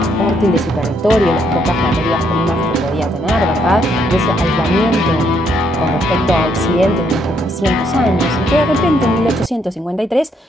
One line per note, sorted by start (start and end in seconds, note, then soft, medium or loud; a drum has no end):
0.00 0.52 A1 loud
0.00 0.56 A2 loud
0.00 9.46 G3 medium
0.00 9.46 B3 medium
0.00 9.46 E4 medium
0.00 9.46 G4 medium
0.00 9.46 B4 medium
0.00 floor tom medium
0.00 maracas loud
0.29 floor tom medium
0.44 maracas soft
0.56 0.82 E1 medium
0.56 0.79 E2 medium
0.56 snare medium
0.56 maracas loud
0.70 floor tom medium
0.70 mid tom medium
0.83 floor tom medium
0.83 mid tom medium
0.83 maracas medium
0.99 maracas soft
1.11 1.61 E1 medium
1.11 1.65 E2 loud
1.11 kick loud
1.11 floor tom medium
1.11 maracas loud
1.26 maracas soft
1.38 floor tom medium
1.38 maracas medium
1.52 floor tom medium
1.65 1.91 B1 medium
1.65 1.92 B2 medium
1.65 kick loud
1.65 mid tom medium
1.65 maracas loud
1.79 floor tom medium
1.92 2.70 A1 medium
1.92 2.74 A2 loud
1.92 kick loud
1.92 floor tom medium
1.92 mid tom medium
1.92 maracas medium
2.19 floor tom medium
2.19 maracas medium
2.47 floor tom medium
2.47 maracas medium
2.63 maracas soft
2.74 3.00 E1 medium
2.74 2.97 E2 medium
2.74 snare medium
2.74 maracas medium
2.88 floor tom medium
3.02 floor tom medium
3.02 maracas medium
3.15 maracas soft
3.28 3.80 E1 medium
3.28 3.83 E2 medium
3.28 kick loud
3.28 floor tom medium
3.28 maracas loud
3.42 maracas soft
3.55 floor tom medium
3.55 maracas medium
3.70 floor tom medium
3.70 maracas soft
3.82 4.08 B1 medium
3.82 4.10 B2 loud
3.82 snare medium
3.82 mid tom medium
3.82 maracas medium
3.97 floor tom medium
3.97 maracas soft
4.10 4.36 A1 loud
4.10 4.37 A2 medium
4.10 kick medium
4.10 floor tom medium
4.10 mid tom medium
4.10 maracas medium
4.26 maracas soft
4.38 4.63 D2 medium
4.38 4.64 D3 loud
4.38 kick loud
4.38 floor tom medium
4.38 maracas medium
4.52 maracas soft
4.64 4.90 B1 medium
4.64 4.91 B2 loud
4.64 floor tom medium
4.64 maracas medium
4.79 maracas soft
4.92 5.43 E2 medium
4.92 5.46 E3 loud
4.92 snare medium
4.92 maracas medium
5.06 floor tom medium
5.06 mid tom medium
5.06 maracas soft
5.20 floor tom medium
5.20 mid tom medium
5.20 maracas medium
5.33 maracas soft
5.46 5.98 E1 medium
5.46 6.00 E2 loud
5.46 kick loud
5.46 floor tom medium
5.46 maracas medium
5.60 maracas soft
5.74 floor tom medium
5.74 maracas medium
5.87 floor tom medium
6.01 6.27 B1 medium
6.01 6.28 B2 loud
6.01 kick loud
6.01 mid tom medium
6.01 maracas medium
6.15 floor tom medium
6.28 7.06 A1 medium
6.28 7.10 A2 medium
6.28 kick loud
6.28 floor tom medium
6.28 mid tom medium
6.28 maracas medium
6.55 floor tom medium
6.55 maracas medium
6.83 floor tom medium
6.83 maracas medium
6.96 maracas soft
7.10 7.36 E1 medium
7.10 7.32 E2 medium
7.10 snare medium
7.10 maracas medium
7.24 floor tom medium
7.38 floor tom medium
7.38 maracas medium
7.52 maracas soft
7.66 8.16 E1 medium
7.66 8.19 E2 loud
7.66 kick loud
7.66 floor tom medium
7.66 maracas loud
7.80 maracas soft
7.94 floor tom medium
7.94 maracas medium
8.06 floor tom medium
8.19 8.45 B1 medium
8.19 8.46 B2 loud
8.19 snare medium
8.19 mid tom medium
8.19 maracas loud
8.34 floor tom medium
8.47 9.25 A1 medium
8.47 9.28 A2 medium
8.47 kick loud
8.47 floor tom medium
8.47 mid tom medium
8.47 maracas medium
8.75 floor tom medium
8.75 maracas medium
9.02 floor tom medium
9.02 maracas medium
9.17 maracas soft
9.28 9.46 E1 medium
9.28 9.46 E2 medium
9.28 snare medium
9.28 maracas medium
9.42 floor tom medium
9.42 mid tom medium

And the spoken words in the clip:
fértil de su territorio, las pocas materias primas que podía tener, ¿verdad? Y ese aislamiento con respecto a Occidente de más de 300 años, y que de repente en 1853